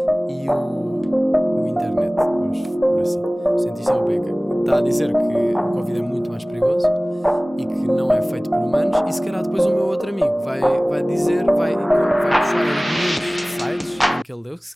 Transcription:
Already playing: analog synth pad D#3 F3 A3 C4 F4
0.08 kalimba D#5
0.49 kalimba D5, clap
1.13 kalimba C5
1.34 kalimba D#5
1.76 kalimba F5
1.97 kalimba D5
2.18 kalimba D#5, clap
2.82 kalimba C5
3.03 analog synth pad D3 G3 A#3
3.24 kalimba A#4
3.46 kalimba D5
3.87 kalimba C5, clap
4.51 kalimba A#4
4.72 kalimba D5
5.14 kalimba D#5
5.35 kalimba D5
5.57 clap
6.41 analog synth pad D#3 A3 C4
6.62 kalimba C5
6.84 kalimba D#5
7.25 kalimba D5, clap
7.89 kalimba C5
8.10 kalimba D#5
8.52 kalimba F5
8.73 kalimba D5
8.95 kalimba D#5, clap
9.58 kalimba C5
9.79 analog synth pad D3 F3 G3 A#3 F4, riser
10.00 kalimba A#4
10.21 kalimba D5
10.63 kalimba C5, clap
11.27 kalimba A#4
11.48 kalimba D5
11.90 kalimba D#5
12.11 kalimba D5, kick
12.33 clap
12.96 kick
13.17 808-style bass F1, analog synth pad D#3 F3 A3 C4 F4, kick, closed hi-hat
13.38 closed hi-hat
13.59 closed hi-hat
13.80 808-style bass F1, kick, closed hi-hat
14.02 clap, closed hi-hat

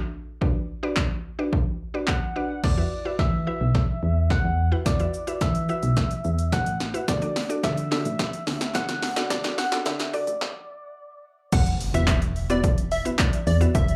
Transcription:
Already playing: synth pluck D4 F#4 A4 E5
0.41 synth pluck D4 F#4 B4 D5, kick
0.83 synth pluck D4 F#4 B4 D5
0.96 kick, snare, clap
1.39 synth pluck D4 F#4 B4 D5
1.53 kick
1.94 synth pluck D4 F#4 B4 D5
2.07 soft synth lead F#5, kick, snare, clap
2.36 synth pluck D4 F#4 B4 D5
2.64 fm bass E2, soft synth lead D5, kick, snare, crash
2.77 synth pluck E4 F#4 B4 E5
3.05 synth pluck E4 F#4 B4 E5
3.19 fm bass E3, soft synth lead E5, kick, snare
3.47 synth pluck E4 F#4 B4 E5, soft synth lead E5
3.61 fm bass B1
3.75 kick, snare
4.03 fm bass E2
4.30 soft synth lead F#5, kick, snare
4.44 fm bass E2
4.72 synth pluck E4 F#4 B4 F#5
4.86 fm bass E2, soft synth lead D5, kick, snare, closed hi-hat, shaker
4.99 synth pluck E4 F#4 B4 E5, closed hi-hat, shaker
5.14 shaker
5.27 synth pluck E4 F#4 B4 E5, closed hi-hat, shaker
5.41 fm bass E3, soft synth lead E5, kick, snare, closed hi-hat, shaker
5.55 closed hi-hat, shaker
5.69 synth pluck E4 F#4 B4 E5, soft synth lead E5, shaker
5.83 fm bass B1, closed hi-hat, shaker
5.97 kick, snare, closed hi-hat, shaker
6.11 closed hi-hat, shaker
6.24 fm bass E2, shaker
6.39 closed hi-hat, shaker
6.52 soft synth lead F#5, kick, snare, closed hi-hat, shaker
6.66 fm bass A1, closed hi-hat, shaker
6.80 snare, shaker
6.94 synth pluck E4 F#4 B4 E5, closed hi-hat, shaker
7.08 fm bass D2, soft synth lead D5, kick, snare, closed hi-hat, shaker
7.22 synth pluck D4 F#4 A4 D5, closed hi-hat, shaker
7.36 snare, open hi-hat, shaker
7.49 synth pluck D4 F#4 A4 D5, closed hi-hat, shaker
7.64 fm bass D3, soft synth lead E5, kick, snare, clap, closed hi-hat, shaker
7.77 closed hi-hat, shaker
7.91 synth pluck D4 F#4 A4 D5, soft synth lead E5, snare, open hi-hat, shaker
8.05 fm bass A1, closed hi-hat, shaker
8.19 kick, snare, closed hi-hat, shaker
8.33 closed hi-hat, shaker
8.47 fm bass D2, snare, open hi-hat, shaker
8.61 snare, closed hi-hat, shaker
8.74 soft synth lead F#5, kick, snare, clap, closed hi-hat, shaker
8.89 fm bass D2, snare, closed hi-hat, shaker
9.02 snare, open hi-hat, shaker
9.16 synth pluck D4 F#4 A4 D5, snare, closed hi-hat, shaker
9.30 fm bass D2, soft synth lead D5, kick, snare, closed hi-hat, shaker
9.44 synth pluck D4 F#4 A4 D5, snare, closed hi-hat, shaker
9.58 soft synth lead F#5, snare, open hi-hat, shaker
9.72 synth pluck D4 F#4 A4 D5, snare, closed hi-hat, shaker
9.86 fm bass D3, soft synth lead E5, snare, clap, closed hi-hat, shaker
9.99 snare, closed hi-hat, shaker
10.13 synth pluck D4 F#4 A4 D5, soft synth lead D5, open hi-hat, shaker
10.27 fm bass A1, closed hi-hat, shaker
10.41 kick, snare
11.52 fm bass E1, digital synth lead F#5, kick, closed hi-hat, crash, impact, shaker
11.66 closed hi-hat, shaker
11.81 open hi-hat, shaker
11.94 fm bass E1, synth pluck B3 E4 F#4 B4 E5, digital synth lead E5, closed hi-hat, shaker
12.07 digital synth lead E5, kick, snare, clap, closed hi-hat, shaker
12.22 closed hi-hat, shaker
12.36 open hi-hat, shaker
12.50 synth pluck B3 E4 F#4 B4 D5, digital synth lead D5, closed hi-hat, shaker
12.64 kick, closed hi-hat, shaker
12.78 closed hi-hat, shaker
12.91 digital synth lead E5, open hi-hat, shaker
13.05 synth pluck B3 E4 F#4 B4 E5, closed hi-hat, shaker
13.18 digital synth lead D5, kick, snare, clap, closed hi-hat, shaker
13.33 closed hi-hat, shaker
13.47 fm bass E2, digital synth lead D5, open hi-hat, shaker
13.61 synth pluck B3 E4 F#4 B4 E5, closed hi-hat, shaker
13.75 fm bass E1, digital synth lead E5, kick, closed hi-hat, shaker
13.88 closed hi-hat, shaker

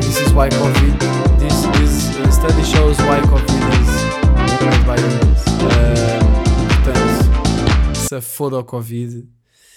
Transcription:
Already playing: string machine C4 A4 D5
0.01 slap bass A1, open hi-hat, tambourine, shaker
0.14 horn section C5, closed hi-hat, tambourine, shaker
0.26 slap bass C2, analog polysynth A#3 D4 E4 C5, string machine D4 A#4 E5, kick, closed hi-hat, tambourine, shaker
0.39 muted slap bass stroke, shaker
0.51 slap bass C3, analog polysynth A#3 D4 E4 C5, open hi-hat, tambourine, shaker
0.64 slap bass C3, closed hi-hat, tambourine, shaker
0.76 slap bass C2, kick, clap, closed hi-hat, shaker
0.89 shaker
1.00 slap bass C3, analog polysynth G3 E4 F4 C5, cross-stick, open hi-hat, tambourine, shaker
1.13 closed hi-hat, tambourine, shaker
1.25 slap bass D2, string machine C4 D4 G4, kick, closed hi-hat, tambourine, shaker
1.39 shaker
1.50 slap bass A1, open hi-hat, tambourine, shaker
1.63 slap bass A1, analog polysynth G3 E4 F4 C5, closed hi-hat, tambourine, shaker
1.75 slap bass D2, kick, clap, closed hi-hat, tambourine, shaker
1.88 shaker
1.99 slap bass A1, open hi-hat, tambourine, shaker
2.13 closed hi-hat, tambourine, shaker
2.24 slap bass D2, analog polysynth G3 E4 F4 C5, kick, closed hi-hat, tambourine, shaker
2.38 shaker
2.49 slap bass A1, analog polysynth G3 E4 F4 C5, kick, open hi-hat, tambourine, shaker
2.62 slap bass A1, closed hi-hat, tambourine, shaker
2.73 slap bass D2, kick, clap, closed hi-hat, tambourine, shaker
2.88 shaker
2.98 slap bass A1, analog polysynth A#3 D4 A4 C5, horn section A4, cross-stick, open hi-hat, tambourine, shaker
3.12 closed hi-hat, tambourine, shaker
3.22 slap bass D2, string machine A4 D5, kick, closed hi-hat, tambourine, shaker
3.36 muted slap bass stroke, clap, shaker
3.48 slap bass A1, open hi-hat, tambourine, shaker
3.61 slap bass A1, analog polysynth A#3 D4 A4 C5, closed hi-hat, tambourine, shaker
3.73 slap bass D2, kick, clap, closed hi-hat, shaker
3.86 horn section C5, shaker
3.98 slap bass A1, open hi-hat, tambourine, shaker
4.11 closed hi-hat, tambourine, shaker
4.22 slap bass C2, analog polysynth A#3 D4 E4 C5, string machine D4 A#4 E5, kick, closed hi-hat, tambourine, shaker
4.36 horn section G4, shaker
4.47 slap bass C3, open hi-hat, tambourine, shaker
4.60 slap bass C3, analog polysynth A#3 D4 E4 C5, closed hi-hat, tambourine, shaker
4.72 slap bass C2, kick, clap, closed hi-hat, tambourine, shaker
4.86 shaker
4.97 slap bass C3, analog polysynth A#3 D4 E4 C5, cross-stick, open hi-hat, tambourine, shaker
5.10 closed hi-hat, tambourine, shaker
5.22 slap bass D2, string machine C4 F4 G4 E5, kick, closed hi-hat, ride, tambourine, shaker
5.36 shaker
5.46 slap bass A1, open hi-hat, ride, tambourine, shaker
5.59 slap bass A1, analog polysynth G3 E4 F4 C5, closed hi-hat, tambourine, shaker
5.71 slap bass D2, kick, clap, closed hi-hat, ride, shaker
5.85 shaker
5.95 slap bass A1, open hi-hat, ride, tambourine, shaker
6.09 closed hi-hat, tambourine, shaker
6.21 slap bass D2, analog polysynth G3 E4 F4 C5, kick, closed hi-hat, ride, tambourine, shaker
6.35 shaker
6.45 slap bass A1, analog polysynth G3 E4 F4 C5, kick, open hi-hat, ride, tambourine, shaker
6.58 slap bass A1, closed hi-hat, tambourine, shaker
6.71 slap bass D2, kick, clap, closed hi-hat, ride, tambourine, shaker
6.84 shaker
6.95 slap bass A1, analog polysynth A#3 D4 A4 C5, horn section A4, cross-stick, open hi-hat, ride, tambourine, shaker
7.08 closed hi-hat, tambourine, shaker
7.20 slap bass D2, string machine A4 D5, kick, closed hi-hat, ride, shaker
7.33 muted slap bass stroke, clap, shaker
7.44 slap bass A1, open hi-hat, ride, tambourine, shaker
7.57 slap bass A1, closed hi-hat, tambourine, shaker
7.69 slap bass D2, kick, clap, closed hi-hat, ride, tambourine, shaker
7.83 shaker
7.94 slap bass A1, open hi-hat, ride, tambourine, shaker

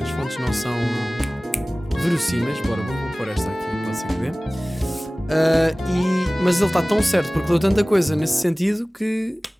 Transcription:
Already playing: analog synth pad C3 G#3 D#4 F4
0.00 fretless electric bass D#2, grand piano G#3 C4 D#4 G4, muted trumpet F4, overdriven electric guitar F5
0.23 muted trumpet C5, overdriven electric guitar C6, closed hi-hat
0.36 muted trumpet A#4, overdriven electric guitar A#5
0.46 fretless electric bass G#2, analog synth pad B2 F#4 A#4, grand piano A#3 B3 D#4 F#4, muted trumpet G#4, overdriven electric guitar G#5, kick, closed hi-hat
0.71 muted fretless electric bass stroke, closed hi-hat
0.83 fretless electric bass B2
0.94 grand piano A#3 B3 D#4 F#4, closed hi-hat
1.07 muted fretless electric bass stroke
1.19 fretless electric bass C#2, analog synth pad B2 D#3 F4 A#4, kick, snare, closed hi-hat
1.42 grand piano A#3 B3 D#4 F4, closed hi-hat
1.55 fretless electric bass G#1
1.67 fretless electric bass G#1, closed hi-hat
1.90 fretless electric bass F#2, analog synth pad F#3 G#3 G#4, grand piano G#3 A#3 C#4 F4, kick, closed hi-hat
1.94 muted trumpet C#5, overdriven electric guitar C#6
2.15 muted trumpet A#4, overdriven electric guitar A#5, muted fretless electric bass stroke, closed hi-hat
2.28 fretless electric bass F2
2.38 grand piano G#3 A#3 C#4 D#4, muted trumpet C5, closed hi-hat
2.43 overdriven electric guitar C6
2.52 muted fretless electric bass stroke
2.64 fretless electric bass F#2, muted trumpet C#5, overdriven electric guitar C#6, kick, snare, closed hi-hat
2.86 fretless electric bass C#2, grand piano G#3 A#3 C#4 F#4, muted trumpet A#4, closed hi-hat
2.90 overdriven electric guitar A#5
3.12 muted trumpet G#4, overdriven electric guitar G#5, closed hi-hat
3.25 muted trumpet F#4, overdriven electric guitar F#5
3.36 fretless electric bass F2, analog synth pad D#3 A3 C4 F4, grand piano A3 C4 D#4 G4, muted trumpet A4, overdriven electric guitar A5, kick, closed hi-hat
3.61 muted fretless electric bass stroke, closed hi-hat
3.73 fretless electric bass A2
3.84 grand piano A3 C4 D#4 A4, closed hi-hat
3.97 muted fretless electric bass stroke
4.09 fretless electric bass F2, kick, snare, closed hi-hat
4.32 grand piano A3 C4 D#4 A4 F5, muted fretless electric bass stroke, closed hi-hat
4.46 fretless electric bass C2
4.57 fretless electric bass B1, grand piano D#5, closed hi-hat
4.80 fretless electric bass A#1, analog synth pad C#3 G#3 A#3 F4, grand piano C4 C#4 F4 G#4, kick, closed hi-hat
5.05 muted fretless electric bass stroke, closed hi-hat
5.18 fretless electric bass G#1
5.29 grand piano C4 C#4 F4 G#4, closed hi-hat
5.42 muted fretless electric bass stroke
5.54 fretless electric bass A#1, kick, snare, closed hi-hat
5.78 fretless electric bass C2, grand piano C4 C#4 F4 G#4, muted trumpet F4, overdriven electric guitar F5, closed hi-hat
6.02 muted trumpet C5, overdriven electric guitar C6, closed hi-hat
6.25 fretless electric bass C#2, analog synth pad C#3 E3 B3, grand piano B3 D#4 E4 G#4, muted trumpet B4, overdriven electric guitar B5, kick, closed hi-hat
6.50 muted fretless electric bass stroke, closed hi-hat
6.63 fretless electric bass E2
6.74 grand piano B3 D#4 E4 A#4, closed hi-hat
6.87 muted fretless electric bass stroke
6.98 fretless electric bass F#2, analog synth pad E3 A#3 F#4, muted trumpet C#5, overdriven electric guitar C#6, kick, snare, closed hi-hat
7.22 grand piano A#3 C#4 E4 G#4, muted fretless electric bass stroke, closed hi-hat
7.34 fretless electric bass C#2
7.46 fretless electric bass D#2, closed hi-hat
7.70 fretless electric bass G#2, analog synth pad C3 G4, grand piano A#3 C4 D#4 G4, kick, closed hi-hat
7.94 muted fretless electric bass stroke, closed hi-hat
8.06 fretless electric bass G2
8.19 grand piano A#3 C4 D#4 F4, closed hi-hat
8.31 muted fretless electric bass stroke

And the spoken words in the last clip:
As fontes não são verossímeis, bora, vou, vou pôr esta aqui, pode ser que dê. Ah, e, mas ele está tão certo porque deu tanta coisa nesse sentido que